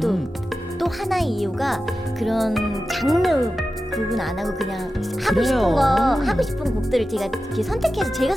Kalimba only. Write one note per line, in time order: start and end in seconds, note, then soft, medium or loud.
0.01 0.16 F4 medium
0.17 0.34 G#4 medium
0.35 0.51 F4 medium
0.51 0.62 C4 medium
0.69 0.85 F4 medium
0.86 1.02 G#4 medium
1.03 1.13 F4 loud
1.19 1.36 C4 medium
1.38 1.53 F4 medium
1.54 1.70 G#4 medium
1.72 1.87 G#5 medium
1.88 2.05 C5 medium
2.05 2.21 C4 loud
2.22 2.39 F4 medium
2.40 2.54 C5 medium
2.74 2.89 F#4 medium
2.90 3.07 A#4 medium
3.08 3.23 F#4 medium
3.24 3.34 D#4 medium
3.42 3.58 F#4 medium
3.58 3.74 A#4 medium
3.76 3.85 F#4 loud
3.92 4.08 D#4 medium
4.10 4.26 F#4 medium
4.27 4.44 A#4 medium
4.44 4.60 F#4 medium
4.61 4.71 D#4 medium
4.78 4.93 F#4 loud
4.95 5.11 A#4 medium
5.13 5.28 F#4 medium
5.29 5.39 C#4 medium
5.47 5.62 F#4 medium
5.63 5.80 G#4 medium
5.81 5.96 F#4 medium
5.97 6.07 C#4 medium
6.15 6.30 F#4 medium
6.31 6.47 G#4 medium
6.49 6.58 F#4 loud
6.66 6.81 C#4 medium
6.83 6.99 F#4 medium
7.00 7.16 G#4 medium
7.17 7.33 F#4 medium
7.34 7.44 C#4 medium
7.52 7.66 F#4 loud
7.68 7.84 G#4 medium
7.85 8.01 F#4 medium
8.02 8.12 C4 medium
8.19 8.35 D4 medium